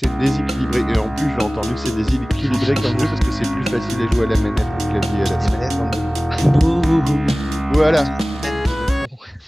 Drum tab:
HH |xxxxxxxxxx|xxxxxxxxxx|xxxxxxxxxx|xxxxxxxxxx|
SD |--r---r---|--r---r---|--r---r---|--o---o-o-|
BD |o---o----o|o---o---oo|o---o----o|o---o---oo|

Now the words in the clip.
déséquilibré et en plus je l'ai entendu c'est déséquilibré comme jeu parce que c'est plus facile à jouer à la manette qu'au clavier et à la Des souris. manettes, bande de cons. Voilà. Manettes, bande de cons.